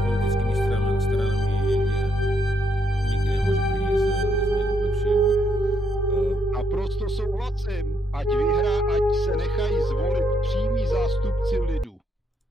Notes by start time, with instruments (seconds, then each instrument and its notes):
Already playing: synth drone G1 G2, kettle gongs A#2, soft synth lead A#4, synth texture G5
0.22 soft synth lead G4
1.31 soft synth lead G4
3.42 synth drone G1 G2, kettle gongs F3, soft synth lead G4
4.21 soft synth lead G#4
5.03 soft synth lead G#4
5.57 soft synth lead G4
8.24 soft synth lead G#4
9.30 soft synth lead A#4
9.83 soft synth lead C5
10.89 soft synth lead A#4